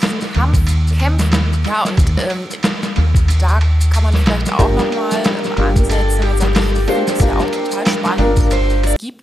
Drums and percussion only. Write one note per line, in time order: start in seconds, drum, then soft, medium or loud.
0.02 snare loud
0.02 ride medium
0.02 maracas medium
0.21 snare soft
0.21 maracas soft
0.34 ride medium
0.53 kick medium
0.53 maracas medium
0.67 ride medium
0.67 maracas medium
0.87 maracas soft
1.00 ride medium
1.19 snare medium
1.19 maracas medium
1.32 snare loud
1.32 ride medium
1.32 maracas medium
1.53 maracas soft
1.64 ride medium
1.85 snare soft
1.85 maracas medium
1.97 kick medium
1.97 ride medium
1.97 maracas medium
2.17 snare soft
2.17 maracas soft
2.30 ride medium
2.51 maracas medium
2.63 snare loud
2.63 ride medium
2.63 maracas medium
2.83 snare soft
2.83 maracas soft
2.96 ride medium
3.15 kick medium
3.15 maracas medium
3.28 ride medium
3.28 maracas medium
3.48 maracas soft
3.61 ride medium
3.81 maracas medium
3.94 ride medium
3.94 maracas medium
4.12 snare soft
4.12 maracas soft
4.26 snare loud
4.26 ride medium
4.46 snare soft
4.46 maracas medium
4.59 kick medium
4.59 ride medium
4.59 maracas medium
4.79 snare medium
4.79 maracas soft
4.92 ride medium
5.11 snare soft
5.11 maracas medium
5.24 snare loud
5.24 ride medium
5.24 maracas medium
5.44 snare soft
5.44 maracas soft
5.57 ride medium
5.76 kick medium
5.76 maracas medium
5.89 ride medium
5.89 maracas medium
6.10 maracas soft
6.22 ride medium
6.40 snare soft
6.40 maracas medium
6.55 snare loud
6.55 ride medium
6.55 maracas medium
6.75 maracas soft
6.88 ride medium
7.07 snare soft
7.07 maracas medium
7.20 kick loud
7.20 ride medium
7.20 maracas medium
7.39 snare soft
7.39 maracas soft
7.53 ride medium
7.71 maracas medium
7.85 snare loud
7.85 ride medium
7.85 maracas medium
8.05 snare soft
8.05 maracas soft
8.18 ride medium
8.36 kick medium
8.36 maracas medium
8.51 ride medium
8.51 maracas medium
8.70 maracas soft
8.83 ride medium